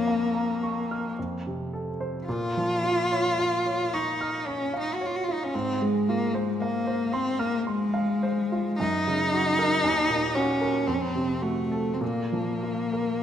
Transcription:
0.00 1.13 F2 medium
0.00 1.19 F3 soft
0.00 1.13 A#3 medium
0.00 1.19 A#4 soft
0.00 0.24 C#5 soft
0.07 0.51 F5 soft
0.34 0.79 A#5 soft
0.63 1.07 C#6 soft
0.91 1.18 F6 soft
1.19 2.24 F2 soft
1.47 1.89 C3 soft
1.74 2.16 A4 soft
2.01 2.27 C5 soft
2.26 5.50 A#2 soft
2.26 3.96 F4 medium
2.57 3.01 F3 soft
2.84 3.28 F4 soft
3.12 3.56 C#5 soft
3.39 3.83 F5 soft
3.66 4.10 C#5 soft
3.94 4.49 D#4 medium
3.94 4.36 C#6 soft
4.21 4.63 F6 soft
4.47 4.79 C#4 medium
4.47 4.90 C#6 soft
4.74 5.16 F5 soft
4.80 4.96 D#4 medium
4.95 5.07 F#4 medium
5.01 5.43 C#5 soft
5.06 5.18 F4 medium
5.16 5.25 F#4 medium
5.24 5.35 F4 soft
5.28 5.54 F4 soft
5.33 5.45 D#4 medium
5.44 5.56 C#4 medium
5.55 8.76 G#2 soft
5.55 5.83 C4 medium
5.81 6.11 G#3 medium
5.81 6.24 G#3 soft
6.09 6.37 A#3 medium
6.09 6.50 F4 soft
6.34 6.62 G#3 medium
6.34 6.76 C5 soft
6.60 7.14 A#3 medium
6.60 7.03 F5 soft
6.87 7.28 C5 soft
7.13 7.41 C4 medium
7.13 7.55 C6 soft
7.39 7.67 A#3 medium
7.39 7.82 F6 soft
7.66 8.78 G#3 medium
7.66 8.11 C6 soft
7.94 8.40 F5 soft
8.23 8.68 C5 soft
8.52 8.80 F4 soft
8.79 9.81 F#2 medium
8.79 10.36 D#4 medium
9.07 9.48 C#3 soft
9.33 9.73 F#4 soft
9.59 9.84 A#4 soft
9.84 10.84 D#2 medium
10.10 10.50 A#2 soft
10.35 10.89 C#4 medium
10.35 10.77 F#4 soft
10.61 10.87 A#4 soft
10.87 11.98 F2 soft
10.87 10.96 C4 medium
10.94 11.02 C#4 medium
11.01 11.44 C4 medium
11.15 11.60 C3 soft
11.42 11.95 A3 medium
11.42 11.89 F#4 soft
11.72 12.02 A4 soft
11.94 12.03 C4 soft
12.01 13.22 A#2 soft
12.01 13.22 A#3 medium
12.32 12.82 F3 soft
12.63 13.13 F4 soft
12.93 13.22 A#4 soft

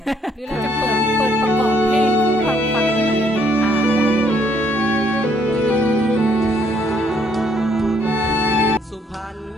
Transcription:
0.50 1.46 D2 soft
0.50 1.00 F#4 soft
0.50 1.49 A4 medium
0.50 1.49 A5 medium
0.75 1.14 D4 soft
0.99 1.37 A2 soft
0.99 2.44 A4 soft
1.24 1.61 F#4 soft
1.47 2.40 D2 soft
1.47 2.41 F#4 soft
1.47 2.44 F#5 medium
1.71 2.09 D4 soft
1.95 2.32 A2 soft
2.20 2.57 F#4 soft
2.39 3.35 D2 soft
2.39 3.38 E4 medium
2.39 2.90 B4 soft
2.39 3.38 E5 medium
2.65 3.03 D4 soft
2.89 3.26 A2 soft
2.89 3.37 A4 soft
3.13 3.50 F#4 soft
3.35 4.28 D2 soft
3.35 4.30 D4 soft
3.35 3.84 F#4 soft
3.35 4.30 D5 medium
3.61 3.98 D4 soft
3.83 4.21 A2 soft
3.83 4.31 B4 soft
4.08 4.31 F#4 soft
4.29 5.22 D2 soft
4.29 5.25 C#4 soft
4.29 4.76 A4 soft
4.29 5.24 C#5 medium
4.54 4.91 E4 soft
4.76 5.14 A2 soft
4.76 5.24 G4 soft
5.00 5.37 G4 soft
5.23 6.16 D2 soft
5.23 6.18 B3 soft
5.23 5.71 A4 soft
5.23 6.08 B4 medium
5.48 5.84 E4 soft
5.70 6.08 A2 soft
5.70 6.17 G4 soft
5.94 6.31 G4 soft
6.09 6.18 B4 soft
6.15 7.10 D2 soft
6.15 7.57 A3 soft
6.15 6.64 F#4 soft
6.15 7.56 A4 medium
6.41 6.77 E4 soft
6.62 7.01 A2 soft
6.62 7.11 E4 soft
6.88 7.25 G4 soft
7.09 8.01 D2 soft
7.09 7.57 F#4 soft
7.36 7.72 E4 soft
7.56 7.95 A2 soft
7.56 8.02 E4 soft
7.81 8.04 G4 soft
8.02 8.77 D2 soft
8.02 8.50 F#4 soft
8.02 8.77 A4 medium
8.02 8.77 A5 medium
8.28 8.65 D4 soft
8.49 8.77 A2 soft
8.49 8.77 G4 soft

